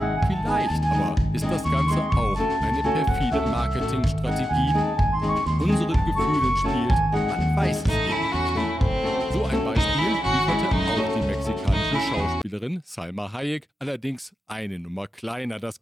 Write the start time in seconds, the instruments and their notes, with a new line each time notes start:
Already playing: nylon-string guitar G#3 C4 D#4
0.00 fingered electric bass G#1, nylon-string guitar G#4, accordion F#5
0.17 accordion G#5
0.22 fingered electric bass G#1, kick
0.32 accordion A5
0.46 nylon-string guitar G#3 C4 D#4 G#4, accordion G#5, snare
0.59 snare
0.67 fingered electric bass D#2, accordion A5, snare
0.81 accordion G#5, snare
0.92 nylon-string guitar G#3 C4 D#4, snare
0.96 nylon-string guitar G#4
1.17 fingered electric bass G#1, kick
1.40 nylon-string guitar G#3 C4 D#4, snare
1.45 nylon-string guitar G#4
1.51 snare
1.64 fingered electric bass D#2, accordion C#6, snare
1.76 snare
1.87 nylon-string guitar G#3, accordion C6, snare
1.91 nylon-string guitar C4 D#4 G#4
2.10 accordion C#6, kick
2.14 fingered electric bass F#1
2.36 nylon-string guitar A3 C#4 F#4, accordion A5, snare
2.40 nylon-string guitar A4
2.49 snare
2.60 fingered electric bass C#2, snare
2.72 snare
2.83 nylon-string guitar A3 C#4 F#4 A4, accordion G#5, snare
3.07 fingered electric bass F#1, accordion F#5, kick
3.20 snare
3.31 fingered electric bass C#2, nylon-string guitar A3 C#4 F#4 A4, accordion E5, snare
3.45 snare
3.55 fingered electric bass C2, snare
3.70 snare
3.79 fingered electric bass A1, nylon-string guitar A3 C#4 F#4 A4, snare
4.04 fingered electric bass G#1, kick
4.26 nylon-string guitar G#3 C4 D#4 G#4, accordion F#5
4.30 snare
4.42 snare
4.49 fingered electric bass D#2, accordion G#5, snare
4.66 accordion G#5, snare
4.74 nylon-string guitar G#3 C4 D#4 G#4, snare
4.82 accordion A5
4.97 fingered electric bass G#1, accordion G#5, kick
5.13 accordion C6
5.22 nylon-string guitar G#3 C4 D#4 G#4, snare
5.29 accordion C#6
5.35 snare
5.46 fingered electric bass D#2, accordion C6, snare
5.59 snare
5.68 nylon-string guitar G#3 C4 D#4 G#4, snare
5.93 fingered electric bass F#1, accordion A5, kick
6.16 nylon-string guitar A3 C#4 F#4 A4, accordion C#6, snare
6.32 snare
6.39 fingered electric bass F#1, accordion C#6, snare
6.56 snare
6.64 nylon-string guitar A3 C#4 F#4 A4, accordion A5, snare
6.90 fingered electric bass G#1, accordion G#5, kick
7.12 nylon-string guitar G#3 C4 D#4 G#4, accordion F#5, snare
7.27 snare
7.39 fingered electric bass D#2, snare
7.60 nylon-string guitar G#3 C4 D#4 G#4, snare
7.74 snare
7.85 fingered electric bass A1, accordion A3, violin D#4, kick
8.07 nylon-string guitar A3 C#4 E4 A4, accordion C#4, snare
8.12 violin E4
8.21 snare
8.32 fingered electric bass E2, accordion C#4, violin F#4, snare
8.45 snare
8.55 nylon-string guitar A3 C#4 E4 A4, accordion C#4, violin E4, snare
8.79 fingered electric bass F#1, accordion A3, violin C4, kick
9.03 nylon-string guitar A3 C#4 F#4 A4, snare
9.19 snare
9.30 fingered electric bass C2, snare
9.43 snare
9.51 nylon-string guitar A3 C#4 F#4 A4, snare
9.75 fingered electric bass C#2, accordion G#3, violin D#4, kick
9.98 nylon-string guitar G#3 C#4 E4 G#4, accordion C#4, violin E4, snare
10.12 snare
10.22 fingered electric bass G#1, accordion C#4, violin F#4, snare
10.36 snare
10.44 nylon-string guitar G#3 C#4, accordion C#4, snare
10.48 violin E4, nylon-string guitar E4 G#4
10.70 fingered electric bass F#2, accordion A3, violin D#4, kick
10.84 snare
10.93 accordion A3, nylon-string guitar A3 C#4, snare
10.97 violin C#4, nylon-string guitar F#4 A4
11.08 snare
11.20 fingered electric bass C#2, snare
11.32 snare
11.45 nylon-string guitar A3 C#4 F#4 A4
11.56 snare
11.68 fingered electric bass A1, accordion A3, kick
11.72 violin D#4
11.91 nylon-string guitar A3 C#4 E4 A4, accordion C#4, violin E4, snare
12.05 snare
12.11 accordion E4, violin G#4
12.16 fingered electric bass E2, accordion C#4, violin F#4, snare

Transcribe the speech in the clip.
vielleicht aber ist das Ganze auch eine perfide Marketingstrategie, die mit unseren Gefühlen spielt, man weiß es eben nicht. So ein Beispiel lieferte auch die mexikanische Schauspielerin Salma Hayek, allerdings eine Nummer kleiner das